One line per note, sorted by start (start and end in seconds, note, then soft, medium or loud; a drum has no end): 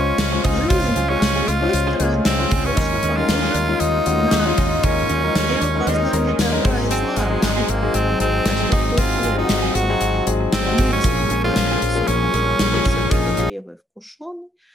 0.00 0.11 C#2 medium
0.00 0.31 G#3 medium
0.00 0.32 C#4 medium
0.00 0.40 C#4 medium
0.00 0.32 F4 medium
0.00 0.33 C5 medium
0.00 1.10 C#5 medium
0.07 muted clean electric guitar stroke soft
0.18 0.37 C#2 medium
0.18 muted clean electric guitar stroke soft
0.18 snare loud
0.18 closed hi-hat medium
0.31 0.64 G#3 medium
0.31 0.64 C#4 medium
0.31 0.64 F4 medium
0.31 0.64 C5 medium
0.31 muted clean electric guitar stroke soft
0.44 0.63 C#2 medium
0.44 0.62 C4 medium
0.44 0.70 D#4 medium
0.44 0.58 F4 medium
0.44 0.57 G#4 medium
0.44 kick medium
0.44 closed hi-hat medium
0.58 muted clean electric guitar stroke soft
0.69 0.89 C#2 loud
0.69 1.03 G#3 medium
0.69 0.87 C4 medium
0.69 1.03 C#4 medium
0.69 1.11 F4 loud
0.69 1.03 F4 medium
0.69 0.88 F4 medium
0.69 0.88 G#4 medium
0.69 1.03 C5 medium
0.69 kick loud
0.69 closed hi-hat medium
0.95 1.14 C#2 medium
0.95 1.10 C4 medium
0.95 1.09 F4 medium
0.95 1.08 G#4 medium
0.95 closed hi-hat medium
1.09 1.52 G#3 medium
1.09 1.20 C4 soft
1.09 1.49 C#4 medium
1.09 1.52 C#4 medium
1.09 1.53 F4 medium
1.09 1.21 F4 medium
1.09 1.21 G#4 medium
1.09 1.53 C#5 medium
1.21 1.40 C#2 medium
1.21 snare loud
1.21 closed hi-hat medium
1.36 1.46 C4 medium
1.36 1.47 F4 medium
1.36 1.48 G#4 medium
1.47 1.66 C#2 medium
1.47 2.00 F4 medium
1.47 muted clean electric guitar stroke soft
1.47 closed hi-hat medium
1.61 1.93 G#3 medium
1.61 1.94 C#4 medium
1.61 1.94 F4 medium
1.61 1.94 C5 medium
1.61 muted clean electric guitar stroke soft
1.73 1.92 C#2 medium
1.73 muted clean electric guitar stroke soft
1.73 closed hi-hat medium
1.87 1.98 C4 medium
1.87 1.98 F4 medium
1.87 1.99 G#4 medium
1.99 2.18 C#2 medium
1.99 2.32 G#3 medium
1.99 2.33 C#4 medium
1.99 2.33 F4 medium
1.99 2.33 G#4 medium
1.99 muted clean electric guitar stroke soft
1.99 closed hi-hat medium
2.13 muted clean electric guitar stroke soft
2.24 2.44 C#2 medium
2.24 2.67 C4 medium
2.24 muted clean electric guitar stroke soft
2.24 snare loud
2.24 closed hi-hat medium
2.39 2.71 G#3 medium
2.39 2.71 C#4 medium
2.39 2.71 F4 medium
2.39 2.71 C5 medium
2.39 muted clean electric guitar stroke soft
2.51 2.70 C#2 medium
2.51 2.68 C4 medium
2.51 2.65 F4 medium
2.51 2.64 G#4 medium
2.51 kick medium
2.51 closed hi-hat medium
2.65 3.18 C#4 medium
2.65 muted clean electric guitar stroke soft
2.76 2.96 D#2 medium
2.76 3.10 G#3 medium
2.76 2.94 C#4 medium
2.76 3.10 C#4 medium
2.76 2.94 D#4 medium
2.76 3.10 D#4 medium
2.76 2.95 G#4 medium
2.76 3.10 A#4 medium
2.76 kick loud
2.76 closed hi-hat medium
3.02 3.21 D#2 medium
3.02 3.17 C#4 medium
3.02 3.16 D#4 medium
3.02 3.15 G#4 medium
3.02 closed hi-hat medium
3.16 3.22 G3 medium
3.16 3.59 C#4 medium
3.16 3.27 C#4 soft
3.16 3.28 D#4 medium
3.16 3.60 D#4 medium
3.16 3.82 F4 loud
3.16 3.28 G#4 medium
3.16 3.60 A#4 medium
3.23 3.62 G#3 medium
3.28 3.47 D#2 medium
3.28 snare loud
3.28 closed hi-hat medium
3.42 3.53 C#4 medium
3.42 3.53 D#4 medium
3.42 3.54 G#4 medium
3.54 3.73 D#2 medium
3.54 closed hi-hat medium
3.68 4.00 G#3 medium
3.68 4.00 C#4 medium
3.68 4.00 D#4 medium
3.68 4.01 F4 medium
3.68 muted clean electric guitar stroke soft
3.80 3.99 D#2 loud
3.80 4.86 D#4 loud
3.80 muted clean electric guitar stroke soft
3.80 closed hi-hat medium
3.94 muted clean electric guitar stroke soft
4.05 4.25 D#2 medium
4.05 4.39 G#3 medium
4.05 4.39 C#4 medium
4.05 4.39 D#4 medium
4.05 4.40 F#4 medium
4.05 closed hi-hat medium
4.20 muted clean electric guitar stroke soft
4.31 4.51 D#2 medium
4.31 muted clean electric guitar stroke soft
4.31 snare loud
4.31 closed hi-hat medium
4.45 4.78 G#3 medium
4.45 4.78 C#4 medium
4.45 4.78 D#4 medium
4.45 4.78 F4 medium
4.45 muted clean electric guitar stroke soft
4.57 4.77 D#2 medium
4.57 4.75 C#4 medium
4.57 4.72 D#4 medium
4.57 4.71 G#4 medium
4.57 kick medium
4.57 closed hi-hat medium
4.72 muted clean electric guitar stroke soft
4.83 5.02 D#2 medium
4.83 5.16 G#3 medium
4.83 5.01 C#4 medium
4.83 5.17 C#4 medium
4.83 5.87 C#4 loud
4.83 5.17 D#4 medium
4.83 5.01 D#4 medium
4.83 5.02 G#4 medium
4.83 5.17 A#4 medium
4.83 kick loud
4.83 closed hi-hat medium
5.09 5.28 D#2 medium
5.09 5.24 C#4 medium
5.09 5.24 D#4 medium
5.09 5.23 G#4 medium
5.09 closed hi-hat medium
5.23 5.66 G#3 medium
5.23 5.66 C#4 medium
5.23 5.34 C#4 soft
5.23 5.66 D#4 medium
5.23 5.35 D#4 soft
5.23 5.35 G#4 medium
5.23 5.66 A#4 medium
5.35 5.54 D#2 medium
5.35 muted clean electric guitar stroke soft
5.35 snare loud
5.35 closed hi-hat medium
5.49 5.60 C#4 medium
5.49 5.61 D#4 medium
5.49 5.61 G#4 medium
5.61 5.80 D#2 medium
5.61 muted clean electric guitar stroke soft
5.61 closed hi-hat medium
5.75 6.07 G#3 medium
5.75 6.07 C#4 medium
5.75 6.08 D#4 medium
5.75 6.08 A#4 medium
5.75 muted clean electric guitar stroke soft
5.87 6.05 D#2 medium
5.87 6.05 C#4 medium
5.87 6.02 D#4 medium
5.87 6.36 D#4 medium
5.87 6.00 G#4 medium
5.87 closed hi-hat medium
6.02 muted clean electric guitar stroke soft
6.12 6.32 D#2 medium
6.12 6.46 G#3 medium
6.12 6.46 C#4 medium
6.12 6.46 D#4 medium
6.12 6.46 A#4 medium
6.12 muted clean electric guitar stroke soft
6.12 closed hi-hat medium
6.27 6.38 C#4 medium
6.27 6.39 D#4 medium
6.27 6.39 G#4 medium
6.38 6.57 D#2 medium
6.38 muted clean electric guitar stroke soft
6.38 snare medium
6.38 closed hi-hat medium
6.52 6.64 G#3 medium
6.52 6.65 C#4 medium
6.52 6.63 D#4 medium
6.52 6.65 A#4 medium
6.52 muted clean electric guitar stroke soft
6.64 7.02 G#1 medium
6.64 7.19 F#3 medium
6.64 7.19 C4 medium
6.64 6.82 C4 medium
6.64 7.19 D#4 medium
6.64 6.79 F#4 medium
6.64 7.19 G#4 medium
6.64 6.78 G#4 medium
6.64 kick medium
6.64 closed hi-hat medium
6.79 muted clean electric guitar stroke soft
6.91 7.08 C4 medium
6.91 7.19 C4 medium
6.91 7.08 F#4 medium
6.91 7.09 G#4 medium
6.91 closed hi-hat medium
7.16 7.35 G#1 medium
7.16 7.71 G#3 medium
7.16 7.30 C4 medium
7.16 7.30 F#4 medium
7.16 7.29 G#4 medium
7.16 closed hi-hat medium
7.30 7.73 F#3 medium
7.30 7.73 C4 medium
7.30 7.41 C4 soft
7.30 7.73 D#4 medium
7.30 7.42 F#4 medium
7.30 7.42 G#4 medium
7.30 7.73 G#4 medium
7.42 7.61 G#1 medium
7.42 muted clean electric guitar stroke soft
7.42 snare loud
7.42 closed hi-hat medium
7.56 7.67 C4 medium
7.56 7.67 F#4 medium
7.56 7.68 G#4 medium
7.68 7.87 G#1 medium
7.68 7.96 A#3 medium
7.68 muted clean electric guitar stroke soft
7.68 closed hi-hat medium
7.82 8.14 F#3 medium
7.82 8.14 C4 medium
7.82 8.14 D#4 medium
7.82 8.14 G#4 medium
7.82 muted clean electric guitar stroke soft
7.94 8.13 G#1 medium
7.94 8.20 C4 medium
7.94 muted clean electric guitar stroke soft
7.94 closed hi-hat medium
8.08 muted clean electric guitar stroke soft
8.19 8.39 G#1 medium
8.19 8.52 F#3 medium
8.19 8.53 C4 medium
8.19 8.69 C4 medium
8.19 8.53 D#4 medium
8.19 8.53 G#4 medium
8.19 closed hi-hat medium
8.34 muted clean electric guitar stroke soft
8.45 8.64 G#1 medium
8.45 snare loud
8.45 closed hi-hat medium
8.59 8.92 F#3 medium
8.59 8.92 C4 medium
8.59 8.92 D#4 medium
8.59 8.92 G#4 medium
8.59 muted clean electric guitar stroke soft
8.71 8.90 G#1 medium
8.71 8.89 C4 medium
8.71 9.00 D#4 loud
8.71 8.86 F#4 medium
8.71 8.84 G#4 medium
8.71 kick medium
8.71 closed hi-hat medium
8.86 muted clean electric guitar stroke soft
8.97 9.16 G#1 medium
8.97 9.30 F#3 medium
8.97 9.15 C4 medium
8.97 9.31 C4 medium
8.97 9.31 D#4 medium
8.97 9.38 F4 loud
8.97 9.15 F#4 medium
8.97 9.31 G#4 medium
8.97 9.16 G#4 medium
8.97 kick loud
8.97 closed hi-hat medium
9.23 9.42 G#1 medium
9.23 9.37 C4 medium
9.23 9.37 F#4 medium
9.23 9.36 G#4 medium
9.23 closed hi-hat medium
9.37 9.80 F#3 medium
9.37 9.80 C4 medium
9.37 9.48 C4 medium
9.37 9.80 D#4 medium
9.37 9.76 D#4 medium
9.37 9.44 F4 medium
9.37 9.48 F#4 medium
9.37 9.49 G#4 medium
9.45 9.84 F#4 medium
9.49 9.68 G#1 medium
9.49 muted clean electric guitar stroke soft
9.49 snare loud
9.49 closed hi-hat medium
9.62 9.73 C4 medium
9.62 9.74 F#4 medium
9.62 9.75 G#4 medium
9.75 9.94 G#1 loud
9.75 10.27 F#4 medium
9.75 muted clean electric guitar stroke soft
9.75 closed hi-hat medium
9.89 10.21 F#3 medium
9.89 10.21 C4 medium
9.89 10.21 D#4 medium
9.89 10.22 G#4 medium
9.89 muted clean electric guitar stroke soft
10.01 10.19 G#1 medium
10.01 muted clean electric guitar stroke soft
10.01 closed hi-hat medium
10.14 muted clean electric guitar stroke soft
10.26 10.45 G#1 medium
10.26 10.60 F#3 medium
10.26 10.60 C4 medium
10.26 10.60 D#4 medium
10.26 10.60 G#4 medium
10.26 closed hi-hat medium
10.41 muted clean electric guitar stroke soft
10.52 10.71 G#1 medium
10.52 10.90 C4 medium
10.52 muted clean electric guitar stroke soft
10.52 snare loud
10.52 closed hi-hat medium
10.66 10.98 F#3 medium
10.66 10.98 C4 medium
10.66 10.99 D#4 medium
10.66 10.99 F#4 medium
10.66 muted clean electric guitar stroke soft
10.78 10.97 G#1 medium
10.78 10.96 C4 medium
10.78 10.92 F#4 medium
10.78 10.91 G#4 medium
10.78 kick medium
10.78 closed hi-hat medium
10.92 11.41 C#4 medium
10.92 muted clean electric guitar stroke soft
11.04 11.23 A#1 loud
11.04 11.37 F3 medium
11.04 11.38 A#3 medium
11.04 11.21 C#4 medium
11.04 11.38 C#4 medium
11.04 11.22 F4 medium
11.04 11.38 G#4 medium
11.04 11.22 G#4 medium
11.04 kick loud
11.04 closed hi-hat medium
11.30 11.49 A#1 medium
11.30 11.44 C#4 medium
11.30 11.44 F4 medium
11.30 11.43 G#4 medium
11.30 closed hi-hat medium
11.44 11.87 F3 medium
11.44 11.87 A#3 medium
11.44 11.50 C4 medium
11.44 11.55 C#4 medium
11.44 12.09 F4 loud
11.44 11.56 F4 medium
11.44 11.56 G#4 medium
11.44 11.87 G#4 medium
11.51 11.90 C#4 medium
11.56 11.75 A#1 loud
11.56 snare loud
11.56 closed hi-hat medium
11.71 11.81 C#4 medium
11.71 11.82 F4 medium
11.71 11.82 G#4 medium
11.82 12.01 A#1 medium
11.82 closed hi-hat medium
11.95 12.28 F3 medium
11.95 12.28 A#3 medium
11.95 12.28 C#4 medium
11.95 12.28 G#4 medium
11.95 muted clean electric guitar stroke soft
12.08 12.27 A#1 medium
12.08 13.12 C#4 loud
12.08 muted clean electric guitar stroke soft
12.08 closed hi-hat medium
12.23 muted clean electric guitar stroke soft
12.33 12.52 A#1 medium
12.33 12.67 F3 medium
12.33 12.67 A#3 medium
12.33 12.67 C#4 medium
12.33 12.67 G#4 medium
12.33 closed hi-hat medium
12.49 muted clean electric guitar stroke soft
12.59 12.78 A#1 loud
12.59 muted clean electric guitar stroke soft
12.59 snare loud
12.59 closed hi-hat medium
12.73 13.05 F3 medium
12.73 13.05 A#3 medium
12.73 13.06 C#4 medium
12.73 13.06 G#4 medium
12.73 muted clean electric guitar stroke soft
12.85 13.04 A#1 loud
12.85 13.03 C#4 medium
12.85 13.00 F4 medium
12.85 12.99 G#4 medium
12.85 kick medium
12.85 closed hi-hat medium
13.00 muted clean electric guitar stroke soft
13.10 13.30 A#1 loud
13.10 13.44 F3 medium
13.10 13.44 A#3 medium
13.10 13.44 C#4 medium
13.10 13.29 C#4 medium
13.10 13.50 D#4 loud
13.10 13.30 F4 medium
13.10 13.45 G#4 medium
13.10 13.30 G#4 medium
13.10 kick loud
13.10 closed hi-hat medium
13.37 13.50 A#1 medium
13.37 13.50 C#4 medium
13.37 13.50 F4 medium
13.37 13.50 G#4 medium
13.37 closed hi-hat medium